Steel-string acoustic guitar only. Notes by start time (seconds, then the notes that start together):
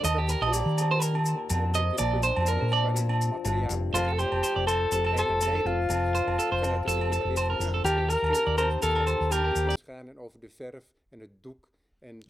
0.04 D#3
0.28 G4
0.53 A#3 G4
1.00 A#2
1.49 D3
1.75 C3
1.99 A#2
2.25 D4
2.48 F3 F4
2.96 F2
3.45 A2
3.69 G2
3.95 A3 C4, muted steel-string acoustic guitar stroke
4.20 C4
4.43 F3
4.67 C4
4.92 C3
5.40 F3
5.66 A3
5.89 F2 A3 C4
6.15 C4
6.39 F3
6.64 C4
6.88 C3
7.36 C3
7.61 D3
7.84 D#3 D#4
8.11 G4
8.34 A#3
8.59 G4
8.83 A#2
9.32 A#3
9.55 C4
9.70 D#4